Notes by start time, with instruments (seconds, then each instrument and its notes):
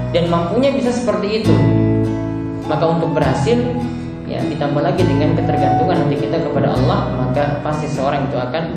Already playing: fingered electric bass B1, steel-string acoustic guitar B2 F#3 B3 D#4 B4, ocarina D#5
0.26 steel-string acoustic guitar F#3 B3 D#4 B4
0.63 steel-string acoustic guitar B3 D#4 B4
0.85 steel-string acoustic guitar F#3 B3 D#4 B4
1.44 fingered electric bass A1, steel-string acoustic guitar A2 E3 A3 C#4 E4 A4
2.03 steel-string acoustic guitar A3 C#4 E4 A4, ocarina E5
2.62 steel-string acoustic guitar A3 C#4 E4 A4, ocarina G#5
3.01 ocarina A5
3.22 fingered electric bass E1, steel-string acoustic guitar E3 G#3 B3 E4 G#4, ocarina G#5
3.80 steel-string acoustic guitar G#3 B3 E4 G#4
4.39 steel-string acoustic guitar G#3 B3 E4 G#4
4.98 fingered electric bass A1, steel-string acoustic guitar A2 E3 A3 C#4 E4 A4
5.35 ocarina F#5
5.57 steel-string acoustic guitar A3 C#4 E4 A4
5.94 steel-string acoustic guitar A3 C#4 E4 A4, ocarina E5
6.16 steel-string acoustic guitar A3 C#4 E4 A4, ocarina D#5
6.54 ocarina C#5
6.75 fingered electric bass B1, steel-string acoustic guitar B2 F#3 B3 D#4 B4, ocarina D#5
7.34 steel-string acoustic guitar F#3 B3 D#4 B4
7.72 steel-string acoustic guitar B3 D#4 B4
7.94 steel-string acoustic guitar F#3 B3 D#4 B4